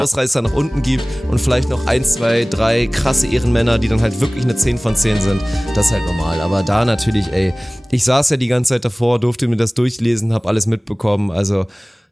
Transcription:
0.45 G1 G3 G4, kick, open hi-hat, shaker
0.60 shaker
0.69 G1 A#3 D4 A4
0.75 D5
0.85 open hi-hat, shaker
0.98 A#3 D4 A4, snare, open hi-hat, shaker
1.12 shaker
1.23 D2 D4, open hi-hat
1.36 kick, open hi-hat, shaker
1.50 A#3 D4 A4, shaker
1.64 shaker
1.67 shaker
1.70 shaker
1.73 G4, open hi-hat, shaker
1.77 shaker
1.80 shaker
1.83 shaker
1.86 open hi-hat, shaker
1.90 shaker
2.01 D1, open hi-hat, shaker
2.15 snare, shaker
2.22 snare
2.28 A#3, snare
2.35 snare
2.41 open hi-hat, shaker
2.53 F3 D4, kick, open hi-hat, shaker
2.59 C4
2.69 shaker
2.79 F1 F4
2.94 open hi-hat, shaker
2.98 shaker
3.01 shaker
3.04 C4 F4 G4, snare, open hi-hat, shaker
3.07 A4, shaker
3.11 shaker
3.14 shaker
3.17 shaker
3.20 shaker
3.24 shaker
3.28 C2, open hi-hat, shaker
3.40 F5
3.45 kick, open hi-hat, shaker
3.58 C4 F4 A4, kick, open hi-hat, shaker
3.72 shaker
3.84 D4, open hi-hat
3.98 open hi-hat, shaker
4.11 open hi-hat, shaker
4.23 kick, snare, shaker
4.36 C4 G4
4.50 open hi-hat, shaker
4.62 D#1 D#3 D#4, kick, open hi-hat, shaker
4.77 shaker
4.88 D#1 D#4 D5
5.01 D#3 D#5, open hi-hat, shaker
5.13 A#3 D4 D#4 G4 A#4, snare, open hi-hat, shaker
5.29 shaker
5.40 A#1, open hi-hat
5.48 D#6
5.53 G5, kick, open hi-hat, shaker
5.66 A#3 D#4 G4 A#5, open hi-hat, shaker
5.80 shaker
5.93 open hi-hat
6.06 open hi-hat, shaker
6.18 A#1 A5, open hi-hat, shaker
6.32 snare, shaker
6.44 A#3 D4
6.58 open hi-hat, shaker
6.70 C3 G5, kick, open hi-hat, shaker
6.77 shaker
6.81 shaker
6.85 C5, shaker
6.95 C2 D4 G4
7.11 open hi-hat, shaker
7.23 C4 D4 G4 D5, snare, open hi-hat, shaker
7.37 shaker
7.49 G1, open hi-hat
7.62 kick, open hi-hat, shaker
7.75 C4 D4 G4, kick, open hi-hat, shaker
7.89 shaker
7.92 shaker
7.95 shaker
7.97 shaker
8.00 G1, open hi-hat, shaker
8.15 open hi-hat, shaker
8.27 G4, open hi-hat
8.40 kick, snare, shaker
8.53 F2 C4
8.67 open hi-hat, shaker
8.70 shaker
8.74 shaker
8.77 shaker
8.80 shaker
8.83 shaker
8.86 shaker
8.90 shaker

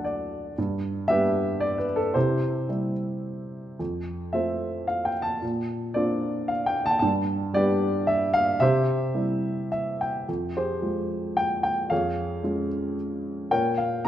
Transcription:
Already playing: D2 F#3 A3 D4 F#4 A4 D5 F#5 A5
0.05 D5
0.58 G2
1.08 G3 B3 D4 G4 B4 E5
1.60 D5
1.78 B4
1.96 A4
2.14 C3 E4 G4 C5
2.69 G3 C4 E4
3.79 F2
4.33 A3 C4 F4 A4 C5 E5
4.87 F5
5.05 G5
5.22 A5
5.42 A#2
5.94 A#3 C4 D4 F4 D5
6.48 F5
6.66 G5
6.86 A5
6.91 G5
6.99 G2 A5
7.54 G3 B3 D4 G4 B4 D5
8.07 E5
8.34 F5
8.60 C3 G4 C5 E5
9.15 G3 C4 E4
9.72 E5
10.01 G5
10.28 F2
10.57 G4 G#4 C5
10.82 F3 G#3 F4
11.37 G5
11.63 G5
11.90 F2 G#4 C#5 F5
12.43 G#3 C#4 F4
13.51 A#2 A#4 C#5 G5
13.78 F5
14.05 A#3 A#5

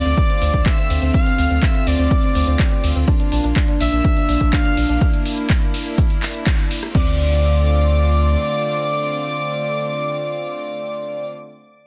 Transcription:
Already playing: D3 A3 C4 F4 D5 D6
0.05 D2 C4, closed hi-hat
0.17 C4, kick, closed hi-hat
0.30 C4, closed hi-hat
0.42 D2 C4, open hi-hat, ride
0.54 D2 C4, kick, closed hi-hat
0.66 C4 E5 E6, kick, clap, closed hi-hat
0.78 C4, closed hi-hat
0.90 D2 C4, open hi-hat, ride
1.02 D2 C4, closed hi-hat
1.14 C4 F5 F6, kick, closed hi-hat
1.26 C4, closed hi-hat
1.38 D2 C4, open hi-hat, ride
1.51 D2 C4, closed hi-hat
1.63 C4 E5 E6, kick, clap, closed hi-hat
1.75 C4, closed hi-hat
1.87 D2 C4 D5 D6, open hi-hat, ride
1.99 D2 C4, closed hi-hat
2.11 C4, kick, closed hi-hat
2.23 C4, closed hi-hat
2.35 D2 C4, open hi-hat, ride
2.47 D2 C4, closed hi-hat
2.59 C4, kick, clap, closed hi-hat
2.71 C4, closed hi-hat
2.84 D2 C4, open hi-hat, ride
2.96 D2 C4, closed hi-hat
3.08 A#3 D4, kick, closed hi-hat
3.20 D4, closed hi-hat
3.32 A#1 D4, open hi-hat, ride
3.44 A#1 D4, closed hi-hat
3.56 D4, kick, clap, closed hi-hat
3.68 D4, closed hi-hat
3.80 A#1 D4 E5 E6, open hi-hat, ride
3.92 A#1 D4, closed hi-hat
4.05 D4, kick, closed hi-hat
4.17 D4, closed hi-hat
4.29 A#1 D4, open hi-hat, ride
4.41 A#1 D4, kick, closed hi-hat
4.53 D4 F5 F6, kick, clap, closed hi-hat
4.65 D4, closed hi-hat
4.77 A#1 D4, open hi-hat, ride
4.89 A#1 D4, closed hi-hat
5.01 E4, kick, closed hi-hat
5.13 closed hi-hat
5.25 open hi-hat, ride
5.38 closed hi-hat
5.50 kick, clap, closed hi-hat
5.62 closed hi-hat
5.74 open hi-hat, ride
5.86 closed hi-hat
5.98 kick, closed hi-hat
6.10 closed hi-hat
6.22 clap, open hi-hat, ride
6.34 closed hi-hat
6.46 kick, clap, closed hi-hat
6.59 closed hi-hat
6.71 open hi-hat, ride
6.83 cross-stick, closed hi-hat
6.95 D2 D3 A3 C4 F4 D5 D6, kick, crash

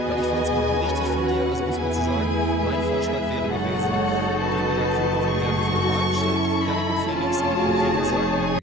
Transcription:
Already playing: D#2 B3 F#4 G#4 B4 D#5 G#5
0.33 F#4 G#4
0.79 C#4 F#4 A4 B4
1.26 B4 F#5
1.70 E2 B3 E4 G#4 G#5
2.16 A3
2.61 G#3 G#4 B4 E5
3.07 G#4 B4
3.50 F#1 D#4 F#4 A4 C#5 F#5
4.40 F#3 B4 A5
5.28 A3 F#4 G#4 A4 C#6
5.73 B3 F#4
6.17 C#4 E4 A4
6.64 D#4 E4 B5
7.09 F1 C#4 F4 G#4 C#5 A5
7.54 A3 F#4
7.99 B3 D#4 G#4 C#5
8.41 C#4 G#5

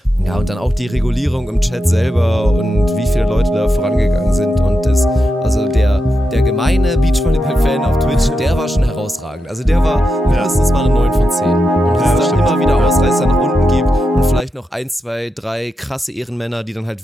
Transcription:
0.05 F1 F3 C4 G#4 D#5
0.35 F1
0.65 F1
0.95 F1
1.25 F1
1.55 F1
1.85 F2
2.15 F2
2.45 G#1
2.75 G#1
3.05 F1
3.35 F1
3.65 F1
3.95 F1
4.25 F1
4.55 F1
4.85 C2 C3 G4
5.15 C2
5.45 C2
5.75 C2
6.05 C2
6.35 C2
6.65 G1
6.95 G1
7.25 D#1 D#3 A#3
7.56 G1
7.85 D#1
8.15 D#1
8.45 D#1
8.75 G1
9.65 F1 F3 C4 D#4 G#4
9.95 F1
10.25 F1
10.55 F1
10.85 F1
11.15 F1
11.45 F2
11.75 F2
12.05 G#1
12.35 G#1
12.65 F1
12.95 F1
13.25 F1
13.55 F1
13.85 F1
14.15 F1

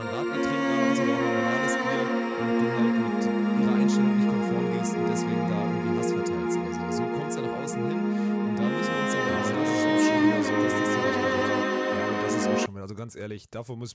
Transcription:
Already playing: A#3 F4 A#4 C5
0.30 C#4
1.21 C4
1.94 G#4
2.12 A#3
3.05 G#3
4.45 F#3
4.91 F3
7.70 G#3
8.62 G#3 C4
8.97 D#4 F#4
9.41 C5
9.53 D#4
10.46 C4
12.30 A#3

